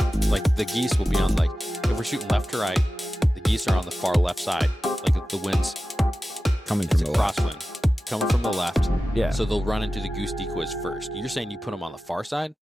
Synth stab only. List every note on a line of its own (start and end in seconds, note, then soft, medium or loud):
1.14 1.24 G#3 medium
1.14 1.24 C4 medium
1.14 1.24 F4 medium
1.14 1.24 G4 medium
1.84 1.99 G#3 medium
1.84 1.99 C4 medium
1.84 1.99 F4 medium
1.84 1.99 G4 medium
2.30 2.40 G#3 loud
2.30 2.40 C4 medium
2.30 2.40 F4 medium
2.30 2.40 G4 loud
3.68 3.78 G#3 loud
3.68 3.78 C4 medium
3.68 3.78 F4 medium
3.68 3.78 G4 loud
4.84 4.93 G#3 medium
4.84 4.93 C4 medium
4.84 4.93 F4 medium
4.84 4.93 G4 medium
5.53 5.68 G#3 medium
5.53 5.68 C4 medium
5.53 5.68 F4 medium
5.53 5.68 G4 medium
5.99 6.09 G#3 loud
5.99 6.09 C4 medium
5.99 6.09 F4 medium
5.99 6.09 G4 loud
7.38 7.47 G#3 loud
7.38 7.47 C4 medium
7.38 7.47 F4 medium
7.38 7.47 G4 loud
8.21 8.31 G#3 medium
8.21 8.31 C4 medium
8.21 8.31 F4 medium
8.21 8.31 G4 loud
8.44 8.50 G#3 medium
8.44 8.50 C4 medium
8.44 8.50 F4 medium
8.44 8.50 G4 medium
8.76 8.94 G#3 medium
8.76 8.94 C4 medium
8.76 8.94 F4 medium
8.76 8.94 G4 medium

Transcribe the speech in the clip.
Like the geese will be on like if we're shooting left to right, the geese are on the far left side. Like if the wind's Coming from the left. crosswind coming from the left, Yeah. so they'll run into the goose decoys first. You're saying you put them on the far side?